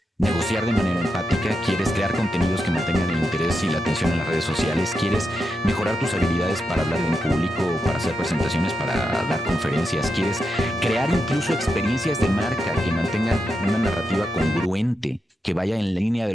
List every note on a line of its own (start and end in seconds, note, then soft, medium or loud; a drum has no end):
0.23 14.65 A#2 medium
0.23 0.42 G#4 medium
0.23 concert bass drum medium
0.23 snare loud
0.41 0.56 A#4 medium
0.41 snare medium
0.56 0.71 D5 medium
0.56 0.60 F5 medium
0.71 0.78 F5 medium
0.77 1.02 D#5 loud
0.77 concert bass drum medium
0.77 snare loud
0.96 snare soft
1.02 1.14 D#5 medium
1.02 1.05 F5 medium
1.02 snare medium
1.14 1.29 D5 medium
1.29 1.42 C5 loud
1.29 1.33 F5 loud
1.29 concert bass drum medium
1.29 snare medium
1.42 1.46 D5 medium
1.46 1.51 C5 medium
1.50 1.65 A#4 medium
1.50 snare medium
1.65 1.79 C5 loud
1.65 1.69 D5 loud
1.65 snare medium
1.79 1.86 D#5 medium
1.86 2.14 D5 loud
1.86 concert bass drum medium
1.86 snare medium
2.05 snare soft
2.13 2.18 F5 medium
2.13 snare medium
2.18 2.24 C5 medium
2.24 2.41 A#4 medium
2.32 snare soft
2.41 2.59 D5 loud
2.41 concert bass drum medium
2.41 snare medium
2.59 2.74 G5 loud
2.59 snare medium
2.74 2.96 F5 loud
2.74 2.78 A#5 loud
2.74 snare medium
2.95 3.10 D5 loud
2.95 concert bass drum medium
2.95 snare medium
3.10 3.14 F5 medium
3.10 snare soft
3.14 3.33 C5 medium
3.22 snare medium
3.33 3.50 D5 medium
3.50 3.68 D#5 loud
3.50 concert bass drum medium
3.50 snare medium
3.68 3.86 D5 medium
3.68 snare medium
3.86 3.97 A#4 medium
3.86 snare medium
3.97 4.04 D5 medium
4.04 4.50 C5 medium
4.04 concert bass drum medium
4.04 snare medium
4.23 snare soft
4.32 snare medium
4.50 4.54 D5 medium
4.50 snare soft
4.54 4.59 A#4 medium
4.59 4.73 G#4 medium
4.59 concert bass drum soft
4.59 snare medium
4.73 4.77 C5 medium
4.77 4.92 A#4 medium
4.77 snare medium
4.92 5.14 D5 medium
4.92 4.95 F5 medium
4.92 snare medium
5.13 5.36 D#5 loud
5.13 concert bass drum soft
5.13 snare medium
5.32 snare soft
5.36 5.40 F5 medium
5.40 5.50 D#5 medium
5.40 snare medium
5.50 5.67 D5 medium
5.67 5.82 C5 medium
5.67 concert bass drum medium
5.67 snare medium
5.82 6.04 A#4 medium
5.82 5.86 D5 medium
5.82 snare medium
6.04 6.18 C5 medium
6.04 snare medium
6.18 6.22 F5 loud
6.22 6.55 D5 loud
6.22 concert bass drum medium
6.22 snare medium
6.40 snare soft
6.49 snare medium
6.55 6.59 F5 medium
6.59 6.74 A#4 medium
6.68 snare soft
6.74 6.91 G#4 medium
6.74 6.77 C5 medium
6.74 concert bass drum medium
6.74 snare medium
6.91 7.13 A#4 medium
6.91 6.95 C5 medium
6.91 snare medium
7.04 snare soft
7.13 7.21 D5 medium
7.13 snare medium
7.21 7.26 G5 medium
7.26 7.32 F5 medium
7.31 7.56 D#5 loud
7.31 concert bass drum medium
7.31 snare medium
7.49 snare soft
7.56 7.68 D#5 medium
7.56 7.59 F5 medium
7.56 snare medium
7.68 7.87 D5 medium
7.76 snare soft
7.86 8.04 A#4 medium
7.86 concert bass drum medium
7.86 snare medium
8.04 8.11 C5 medium
8.04 8.07 D5 medium
8.04 snare medium
8.11 8.27 A#4 medium
8.22 snare medium
8.27 8.34 G#4 medium
8.27 8.31 C5 medium
8.34 8.95 A#4 medium
8.40 concert bass drum medium
8.40 snare loud
8.59 snare soft
8.68 snare medium
8.86 snare soft
8.95 9.13 G#4 medium
8.95 concert bass drum medium
8.95 snare medium
9.13 9.32 A#4 medium
9.13 snare medium
9.31 9.45 D5 medium
9.31 snare medium
9.45 9.49 F5 loud
9.49 9.73 D#5 loud
9.49 concert bass drum soft
9.49 snare medium
9.68 snare soft
9.73 9.86 D#5 medium
9.73 9.77 F5 medium
9.73 snare medium
9.86 10.04 D5 medium
10.04 10.23 C5 medium
10.04 concert bass drum medium
10.04 snare medium
10.22 10.37 A#4 medium
10.22 snare medium
10.37 10.41 D5 medium
10.37 snare medium
10.41 10.54 C5 medium
10.54 10.59 F5 loud
10.59 10.92 D5 loud
10.59 concert bass drum medium
10.59 snare medium
10.77 snare soft
10.86 snare medium
10.92 11.11 A#4 loud
10.92 10.96 F5 loud
11.04 snare soft
11.11 11.31 D5 medium
11.11 11.14 F5 medium
11.11 concert bass drum medium
11.11 snare loud
11.31 11.47 G5 loud
11.31 snare medium
11.47 11.59 F5 loud
11.47 11.50 A#5 loud
11.47 snare medium
11.59 11.68 D#5 medium
11.59 11.62 G5 medium
11.67 11.86 D5 loud
11.67 concert bass drum medium
11.67 snare loud
11.86 12.04 C5 medium
11.86 snare soft
12.04 12.23 D5 medium
12.22 12.40 D#5 loud
12.22 concert bass drum medium
12.22 snare loud
12.40 12.58 D5 loud
12.40 snare medium
12.58 12.74 A#4 medium
12.58 snare medium
12.74 12.91 C5 loud
12.74 12.78 D5 loud
12.74 concert bass drum medium
12.74 snare medium
12.91 12.96 D5 medium
12.96 13.08 C5 medium
13.04 snare medium
13.08 13.14 A#4 medium
13.14 13.32 C5 medium
13.22 snare soft
13.31 13.47 G#4 medium
13.31 concert bass drum medium
13.31 snare loud
13.47 13.64 A#4 medium
13.47 13.51 C5 medium
13.47 snare medium
13.64 13.68 F5 medium
13.64 snare medium
13.68 13.84 D5 medium
13.84 14.11 D#5 loud
13.84 13.87 F5 loud
13.84 concert bass drum medium
13.84 snare medium
14.04 snare soft
14.11 14.23 D#5 medium
14.11 14.14 F5 medium
14.11 snare medium
14.23 14.38 D5 medium
14.38 14.56 C5 loud
14.38 14.41 F5 loud
14.38 concert bass drum medium
14.38 snare medium
14.56 14.65 A#4 medium
14.56 14.60 D5 medium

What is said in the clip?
negociar de manera empática, quieres crear contenidos que mantengan el interés y la atención en las redes sociales, quieres mejorar tus habilidades para hablar en público, para hacer presentaciones, para dar conferencias, quieres crear incluso experiencias de marca que mantengan una narrativa congruente, que vaya en línea de